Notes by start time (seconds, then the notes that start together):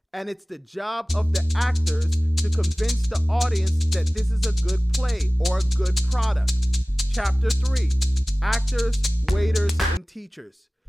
1.09 D#2, shaker
1.35 shaker
1.50 shaker
1.61 shaker
1.75 shaker
1.87 shaker
2.01 shaker
2.12 shaker
2.38 shaker
2.52 shaker
2.64 shaker
2.71 shaker
2.77 A#1, shaker
2.84 shaker
2.89 shaker
3.04 shaker
3.14 D#2, shaker
3.41 shaker
3.55 shaker
3.67 shaker
3.81 shaker
3.92 shaker
4.06 shaker
4.17 A#1, shaker
4.43 shaker
4.57 shaker
4.69 shaker
4.94 shaker
5.09 shaker
5.19 B1, shaker
5.46 shaker
5.60 shaker
5.71 shaker
5.86 shaker
5.97 shaker
6.11 shaker
6.22 shaker
6.48 shaker
6.62 shaker
6.74 shaker
6.87 F#1
6.99 shaker
7.14 shaker
7.24 C2, shaker
7.50 shaker
7.65 shaker
7.76 shaker
7.90 shaker
8.02 shaker
8.16 shaker
8.27 G1, shaker
8.53 shaker
8.68 shaker
8.79 shaker
8.93 shaker
9.04 A#1, shaker
9.28 D#2, kick, closed hi-hat, shaker
9.56 shaker
9.69 closed hi-hat, shaker
9.80 kick, clap, closed hi-hat, shaker